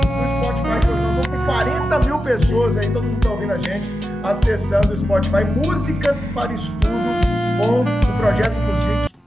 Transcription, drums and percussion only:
0.03 kick medium
0.03 closed hi-hat medium
0.43 closed hi-hat soft
0.82 kick medium
0.82 closed hi-hat soft
1.23 finger snap medium
1.23 closed hi-hat medium
1.61 closed hi-hat soft
2.02 kick medium
2.02 closed hi-hat soft
2.42 kick medium
2.42 closed hi-hat medium
2.82 closed hi-hat soft
3.22 kick medium
3.22 closed hi-hat soft
3.63 finger snap medium
3.63 closed hi-hat medium
4.02 closed hi-hat soft
4.42 kick medium
4.42 closed hi-hat soft
4.83 kick medium
4.83 closed hi-hat medium
5.23 closed hi-hat soft
5.64 closed hi-hat soft
6.03 finger snap medium
6.03 closed hi-hat medium
6.41 closed hi-hat soft
6.82 kick medium
6.82 closed hi-hat soft
7.23 kick medium
7.23 closed hi-hat medium
7.63 closed hi-hat soft
8.02 kick medium
8.02 closed hi-hat soft
8.43 finger snap loud
8.43 closed hi-hat medium
8.81 closed hi-hat soft

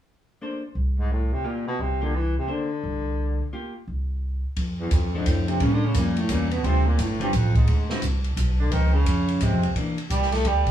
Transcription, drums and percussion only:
4.57 kick soft
4.57 ride soft
4.91 kick soft
4.91 hi-hat pedal medium
4.91 ride soft
5.26 kick soft
5.26 hi-hat pedal soft
5.26 ride medium
5.48 ride soft
5.60 kick soft
5.60 ride soft
5.94 kick soft
5.94 hi-hat pedal medium
5.94 ride medium
6.17 ride soft
6.29 kick soft
6.29 hi-hat pedal medium
6.29 ride medium
6.51 ride soft
6.64 kick soft
6.64 ride soft
6.99 kick soft
6.99 hi-hat pedal soft
6.99 ride medium
7.21 ride soft
7.33 kick soft
7.33 hi-hat pedal medium
7.33 ride medium
7.55 kick soft
7.55 ride soft
7.67 ride soft
7.89 snare soft
8.02 kick soft
8.02 hi-hat pedal soft
8.02 ride medium
8.24 ride soft
8.37 kick soft
8.37 hi-hat pedal medium
8.37 ride medium
8.71 kick soft
8.71 ride soft
9.06 kick soft
9.06 hi-hat pedal soft
9.06 ride medium
9.28 ride soft
9.41 kick soft
9.41 hi-hat pedal soft
9.41 ride medium
9.63 ride soft
9.76 kick soft
9.76 ride soft
9.98 ride soft
10.10 kick soft
10.10 hi-hat pedal soft
10.10 ride medium
10.22 snare soft
10.32 snare soft
10.32 ride soft
10.45 kick soft
10.45 ride soft
10.67 kick soft
10.67 ride soft

